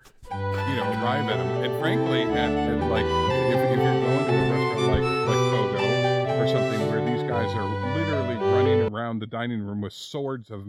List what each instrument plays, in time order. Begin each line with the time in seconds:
0.31 cello G2, violin B4 G5, viola B4
0.56 violin A5
0.81 cello A2, viola B4, violin G5
1.06 violin F#5
1.31 cello B2, viola G4, violin A4 E5
1.56 violin D5
1.81 cello C3, viola E4, violin G5
2.06 violin E5
2.31 cello D2, viola D4, violin F#5
2.45 violin E5
2.56 violin F#5
2.80 cello E2, viola G4, violin B4 G5
2.95 violin A5
3.06 violin B5
3.28 cello C3, viola G4, violin C5 A5
3.55 violin G5
3.77 violin A4 F#5
4.04 violin E5
4.27 cello C3, viola F#4, violin A4 A5
4.53 viola F#4, violin C6
4.77 cello C3, viola F#4, violin D6
5.02 viola F#4, violin E6
5.27 cello B2, viola G4, violin B4 D6
5.53 viola G4, violin B5
5.77 cello B2, viola G4, violin D5 A5
6.03 viola G4, violin G5
6.27 cello C3, viola A4, violin E5 G5
6.54 viola G4, violin E5
6.79 cello D3, viola F#4, violin A4 D5
7.07 violin F#5
7.33 cello G2, violin B4 G5, viola B4
7.85 violin D5
8.13 violin E5
8.38 cello G2, viola G4, violin B4 D5
8.65 viola A4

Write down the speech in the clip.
you know arrive at them and frankly at at like if if you're going to a restaurant like like fogo or something where these guys are literally running around the dining room with swords of